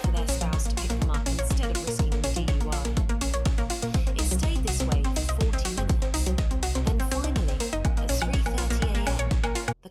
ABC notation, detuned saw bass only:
X:1
M:4/4
L:1/16
Q:1/4=123
K:Bbm
V:1 name="Detuned saw bass" clef=bass
B,,, z B,,, B,,, B,,, B,,, B,,, B,,, B,,, z B,,, B,,, B,,, B,,, z B,, | B,,, z B,,, B,,, B,,, B,,, B,,, B,,, B,,, z B,,, B,,, B,,, B,,, z B,, | C,, z C,, C,, C,, C,, C,, C,, C,, z C,, C,, C,, C,, z G,,, | C,, z C,, C,, C,, C,, C,, C,, C,, z C,, C,, C,, C,, z G,,, |
B,,, z B,,, B,,, B,,, B,,, B,,, B,,, B,,, z B,,, B,,, B,,, B,,, z B,, |]